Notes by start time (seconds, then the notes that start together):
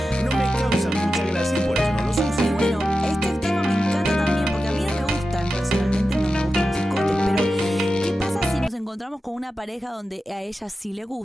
Already playing: A#3 A#4 C5 D#5
0.10 C2, high conga, short guiro
0.31 G3 G4 G5, high bongo, high conga, high timbale, long guiro
0.53 A#3 A#4 C5, high conga
0.72 F2, high bongo, low bongo, high conga, high timbale, low timbale, short guiro, claves
0.92 G#3 G#4 G#5, high conga, high timbale, short guiro
1.13 A#4, high bongo, high conga, high timbale, long guiro, claves
1.35 C4 C5 D#5, high bongo, high conga
1.55 C4 C5 D#5, high bongo, high conga, high timbale, short guiro
1.76 A#1 G#3 G#4 D#5 G#5, high bongo, high conga, low conga, high timbale, short guiro, claves
1.98 high bongo, high conga, long guiro
2.17 D2 D4 D5 F5, high conga, high timbale
2.38 D#2 D4 D5 F5, high bongo, low bongo, high conga, low timbale, short guiro, claves
2.59 A#4, high bongo, high conga, low timbale, short guiro
2.80 G3 G4 G5, high conga, high timbale, long guiro
3.02 high conga
3.22 A#3 A#4 C5, high conga, high timbale, low timbale, short guiro, claves
3.42 G2 F4, high conga, short guiro
3.63 G3 G4 G5, high conga, high timbale, long guiro
3.85 A#3 A#4 C5, high conga
4.05 D2 D#4, high conga, high timbale, low timbale, short guiro, claves
4.26 F3 F4 F5, high conga, high timbale, short guiro
4.47 D4, high conga, high timbale, long guiro, claves
4.68 G#3 G#4 C5, high conga
4.88 G#3 F4 G#4 C5, high conga, high timbale, low timbale, short guiro
5.08 G1 F3 F4 F5, high conga, high timbale, short guiro, claves
5.31 high conga, long guiro
5.50 B1 B3 B4 D5, high conga, high timbale
5.71 C2 B3 B4 D5, high conga, high timbale, low timbale, short guiro, claves
5.92 high conga, short guiro
6.12 D#3 D#4 D#5, high timbale, long guiro
6.35 D#4, high conga
6.54 G3 F4 G4 A#4, high conga, high timbale, low timbale, short guiro, claves
6.75 G2, high conga, short guiro
6.96 D#3 D#4 G4 D#5, high conga, high timbale, long guiro
7.18 G3 G4 A#4, high conga
7.37 G2 A#4, high conga, high timbale, low timbale, short guiro, claves
7.59 F3 F4 F5, high conga, high timbale, short guiro
7.79 A#4, high conga, high timbale, long guiro, claves
8.01 A#3 A#4 C#5, high conga
8.21 A#3 A#4 C#5, high conga, high timbale, low timbale, short guiro
8.41 C2 E3 E4 F4 E5, high conga, high timbale, short guiro, claves
8.62 E4, high conga, long guiro